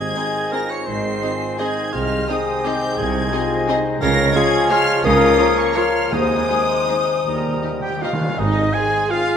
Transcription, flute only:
Already playing: D#5
0.87 D#5
1.59 D#5
1.94 D#5
2.29 D#5
2.98 D#5
4.01 F5
4.33 F5
4.68 F5
5.03 F5
5.74 F5
6.12 G#5
7.25 A#5
7.81 G5
8.02 F5
8.38 D#5
8.74 G#5
9.11 F5

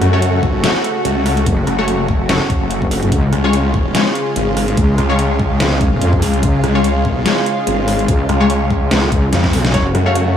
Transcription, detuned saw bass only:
0.01 F#2
1.05 C#2
1.67 F#1
2.61 F#1
3.33 C#2
4.36 G#1
4.98 C#2
6.22 C#2
6.64 C#2
7.07 C2
7.67 G#1
8.29 C#2
9.33 F2
9.95 F#2

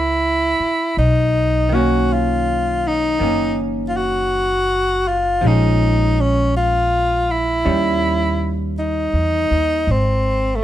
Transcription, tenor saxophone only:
Already playing: E4
0.98 D#4
1.74 F#4
2.13 F4
2.88 D#4
3.89 F4
3.97 F#4
5.08 F4
5.47 D#4
6.21 C#4
6.57 F4
7.31 E4
8.79 D#4
9.91 C4
10.55 A3

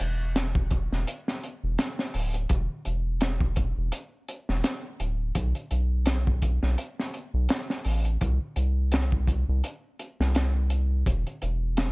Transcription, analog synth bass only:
0.00 E1
0.92 E1
1.64 E1
2.15 D1
2.50 E1
2.87 E1
3.78 E1
4.49 E1
5.00 D1
5.36 B1
5.72 B1
6.63 B1
7.34 B1
7.86 A1
8.22 C2
8.57 C2
9.49 C2
10.20 C2
11.06 E1
11.43 E1

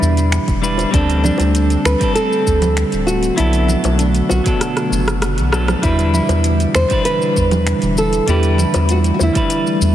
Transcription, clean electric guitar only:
Already playing: G3 D4 E4 B4
0.62 G3 D4 E4 B4
0.91 G3 C4 D4 A4
1.99 G3 C4 D4
2.03 A4
3.36 F#3 B3 D4
3.40 A4
4.44 F#3 B3 D4 A4
5.52 F#3 B3 D4 A4
5.82 G3 D4 E4 B4
6.89 G3 D4 E4 B4
8.27 G3 D4 E4 B4
9.33 G3 D4 E4
9.37 B4

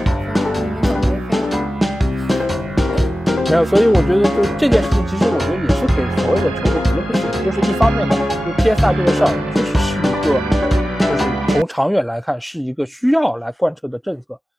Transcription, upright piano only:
0.07 G2
0.35 B3 D4 G4 B4
0.45 B3 D4 G4 A4
0.83 B3 D4 G4 B4
0.95 B3 D4 G4 B4
1.32 B3 D4 G4 A4
1.42 B3 D4 G4 A4
1.53 F#5 B5
1.82 D5 G5
2.02 C3
2.30 C4 E4 G4 C5
2.40 C4 E4 G4 C5
2.78 C4 E4 G4 A#4
2.88 C4 E4 G4 A#4
3.27 C4 E4 G4 A#4
3.37 C4 E4 G4 C5
3.76 C4 E4 G4 A#4
3.96 C#3
4.24 C#4 F4 G#4 C#5
4.34 C#4 F4 G#4 A#4
4.72 C#4 F4 G#4 C#5
4.82 C#4 F4 G#4 C#5
5.21 C#4 F4 G#4 C5
5.31 C#4 F4 G#4 A#4
5.69 C#4 F4 G#4 C#5
6.17 C4 F4 G#4 C5
6.27 C4 F4 G#4 C5
6.65 C4 F4 G#4 A#4
6.75 C4 F4 G#4 A#4
7.13 C4 F4 G#4 C5
7.23 C4 F4 G#4 A#4
7.62 C4 F4 G#4 C5
7.82 C#3
8.10 C#4 F4 G#4 C#5
8.19 C#4 F4 G#4 C#5
8.29 C#5 G#5
8.59 C5 F5
8.77 D3
9.06 D4 F#4 A4 C5
9.16 D4 F#4 A4 B4
9.55 D4 F#4 A4 B4
9.75 G2
10.04 D4 G4 B4 D5
10.13 D4 G4 B4 D5
10.51 D4 G4 B4 D5
10.62 D4 G4 B4 C#5
11.00 D4 G4 B4 E5
11.10 D4 G4 B4 E5
11.20 F#5 B5
11.48 A4 D5

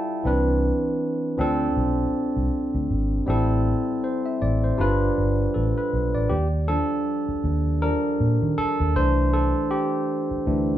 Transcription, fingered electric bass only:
0.25 C2
1.39 D2
1.77 B1
2.37 C2
2.74 D2
2.90 G#1
3.28 A1
4.42 A1
4.80 G1
5.18 G1
5.56 A1
5.93 B1
6.15 A1
6.31 D#2
7.29 muted fingered electric bass stroke
7.44 D#2
8.20 A#2
8.42 D#3
8.58 muted fingered electric bass stroke
8.80 D#2
8.96 C2
10.31 muted fingered electric bass stroke
10.47 D2

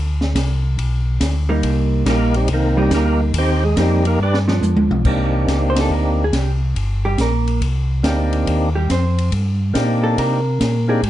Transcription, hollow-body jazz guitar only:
1.49 G3 A#3 D#4
2.06 G3 A#3 D#4
2.77 G3 A#3 D#4
3.77 G3 A#3 D#4
4.48 F3 B3 D4
5.70 C5
5.81 A4
5.92 A#4
6.24 G#4
6.34 G4
7.05 G3 G4
7.20 A#3 A#4
8.75 G3 G4
8.91 C4 C5
10.03 A4
10.19 A#4
10.89 G#4
11.04 G4

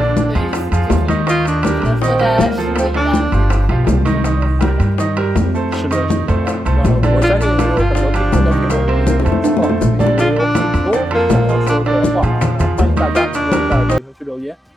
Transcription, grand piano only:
Already playing: D3 D4
0.00 D5
0.35 F3 F4 G#4
0.73 F3 F4 G#4
1.09 D#3 D#4 D#5
1.27 D#3 D#4 D#5
1.65 G3 G4 A#4
2.02 D#3 D#4 D#5
2.20 G3 G4 A#4
2.58 F3 F4 A4
2.95 D3 D4 D5
3.33 F3 F4 G4
3.69 F3 F4 G4
4.05 D#3 D#4 D#5
4.25 D#3 D#4 D#5
4.61 G3 G4 A#4
4.99 D#3 D#4 D#5
5.17 G3 G4 A#4
5.54 A3 A4 C5
5.91 D#3 D#4 D#5
6.28 A3 A4 C5
6.65 A3 A4 C5
7.03 D3 D4 D5
7.22 D3 D4 D5
7.58 F3 F4 A4
7.95 D3 D4 D5
8.14 F3 F4 G4
8.51 D#3 D#4 G4
8.88 C3 C4 C5
9.25 A3 A4 C5
9.62 A3 A4 C5
10.00 D3 D4 D5
10.18 D3 D4 D5
10.55 F3 F4 A4
10.93 D3 D4 D5
11.11 F3 F4 A4
11.49 F3 F4 G#4
11.86 D3 D4 D5
12.22 F3 F4 G#4
12.59 F3 F4 G#4
12.97 D#3 D#4 D#5
13.15 D#3 D#4 D#5
13.52 G3 G4 A#4
13.89 D#3 D#4 D#5

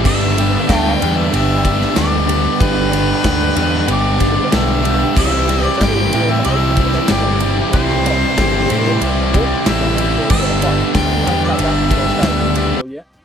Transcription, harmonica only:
0.07 E5
0.71 G5
1.17 E5
1.36 E5
1.98 D5
2.60 B4
3.92 D5
4.54 E5
5.18 E5
5.63 D5
5.82 G5
6.31 E5
6.45 E5
7.10 D5
7.74 C5
9.03 D5
9.66 E5
10.30 E5
10.96 G5
11.45 E5

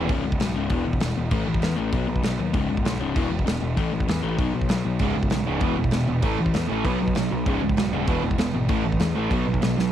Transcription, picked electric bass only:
0.09 C#1
0.25 C#1
0.41 B1
0.56 C#1
0.70 E1
0.87 E1
1.02 E1
1.17 E1
1.31 A1
1.48 A1
1.62 E2
1.78 A1
1.93 B1
2.09 B1
2.24 B1
2.39 D#2
2.54 C#1
2.70 C#1
2.85 B1
3.00 C#1
3.16 E1
3.31 E1
3.47 E1
3.62 E1
3.77 A1
3.93 A1
4.07 E2
4.23 A1
4.39 B1
4.54 B1
4.70 B1
4.85 B1
5.00 C#1
5.15 C#1
5.31 B1
5.47 C#1
5.61 E1
5.78 E1
5.93 E1
6.08 E1
6.23 A1
6.38 A1
6.55 E2
6.70 A1
6.84 B1
7.01 B1
7.16 B1
7.32 B1
7.46 C#1
7.62 C#1
7.77 B1
7.92 D#1
8.07 E1
8.23 E1
8.38 E1
8.54 G#1
8.69 A1
8.85 A1
9.01 E2
9.17 A1
9.31 B1
9.48 B1
9.63 B1
9.78 B1

